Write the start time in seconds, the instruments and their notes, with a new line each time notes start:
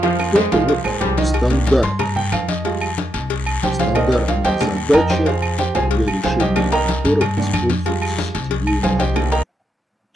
Already playing: upright bass F2
0.02 trombone section F3, upright piano F3 F4 F5, cowbell, high conga, high timbale, low agogo, long guiro
0.19 high conga, high timbale, low agogo, claves
0.35 trombone section G#3, upright piano G#3 G#4 C5, cowbell, high conga, high timbale, short guiro
0.52 upright bass C2, upright piano F3 F4 F5, cowbell, high conga, low timbale, low agogo, short guiro
0.69 cowbell, high conga, low timbale, long guiro
0.84 upright bass A#1, upright piano G#3 G#4 C5, high conga, low timbale, low agogo, claves
1.01 upright bass C2, trombone section G3, upright piano G#3 G#4 C5, cowbell, high conga, low timbale, low agogo, short guiro
1.17 upright piano D#3 D#4 D#5, cowbell, high conga, low timbale, short guiro
1.34 cowbell, low agogo, long guiro, claves
1.50 upright piano D#3 A#3 D4, cowbell, high conga
1.67 cowbell, high conga, low agogo, short guiro
1.83 upright bass G2, upright piano C6, cowbell, high conga, low agogo, short guiro
1.99 upright piano A#5, cowbell, high conga, low conga, low agogo, long guiro, claves
2.16 upright piano G5, high conga, low conga, low agogo
2.32 upright bass F2, upright piano F5, cowbell, high conga, low timbale, low agogo, short guiro, claves
2.48 upright piano D#5, cowbell, high conga, short guiro
2.65 upright piano G3 G#3 F4, cowbell, high conga, low agogo, long guiro
2.81 high conga, low agogo, claves
2.97 cowbell, high conga, short guiro
3.14 upright bass C2, cowbell, high conga, low agogo, short guiro
3.30 cowbell, high conga, long guiro
3.46 high conga, low agogo, claves
3.63 upright bass C2, upright piano G4 C5 G5, cowbell, high conga, low agogo, short guiro
3.79 upright piano F4 G#4 C5 F5, cowbell, high conga, short guiro
3.95 upright piano D#3 A#3 D#4 A#4 C5 D5 D#5, cowbell, low agogo, long guiro, claves
4.12 cowbell, high conga
4.28 upright piano F4 F5, cowbell, high conga, low agogo, short guiro
4.44 upright bass D#2, upright piano G4 C5 D#5 G5, cowbell, high conga, low agogo, short guiro
4.61 upright piano D#3 A#3 D4, cowbell, high conga, low conga, low agogo, long guiro, claves
4.77 high conga, low agogo
4.93 upright bass F2, upright piano A#4 D#5 G5 A#5, cowbell, high conga, low agogo, short guiro, claves
5.10 upright piano G4 C5 D#5 G5, cowbell, high conga, short guiro
5.26 upright piano F4 G#4 C5 F5, cowbell, high conga, low agogo, long guiro
5.42 high conga, low agogo, claves
5.58 upright piano G4 C5 G5, cowbell, high conga, short guiro
5.74 upright bass C2, upright piano G3 G#3 F4 G#4 C5 F5 G#5, cowbell, high conga, low agogo, short guiro
5.91 cowbell, high conga, long guiro
6.08 upright bass A#1, high conga, low agogo, claves
6.24 upright bass C2, upright piano G#4 C5 F5 G#5, cowbell, high conga, low timbale, low agogo, short guiro
6.40 upright piano G4 C5 D#5 G5, cowbell, high conga, short guiro
6.56 upright piano D#3 A#3 D4, cowbell, low agogo, long guiro, claves
6.72 upright piano A#4 D#5 G5 A#5, cowbell, high conga
6.88 cowbell, high conga, low agogo, short guiro
7.05 upright bass G2, cowbell, high conga, low agogo, short guiro
7.21 cowbell, high conga, low conga, low agogo, long guiro, claves
7.37 upright piano D#3 A#3 D4, high conga, low conga, low agogo
7.53 upright bass F2, cowbell, high conga, low agogo, short guiro, claves
7.69 cowbell, high conga, short guiro
7.85 upright piano G3 G#3 F4, cowbell, high conga, low agogo, long guiro
8.02 high conga, low agogo, claves
8.18 cowbell, high conga, short guiro
8.35 upright bass C2, cowbell, high conga, low agogo, short guiro
8.51 cowbell, high conga, long guiro
8.67 high conga, low agogo, claves
8.83 upright bass C2, upright piano G#4 C5 F5 G#5, cowbell, high conga, low timbale, low agogo, short guiro
8.99 upright piano G4 C5 D#5 G5, cowbell, high conga, short guiro
9.15 upright piano D3 D#3 A#3, cowbell, low agogo, long guiro, claves
9.32 upright piano A#4 D#5 G5 A#5, cowbell, high conga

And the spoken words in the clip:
Вот это вот стандарт, стандартная задача, для решения которых используются сетевые модели.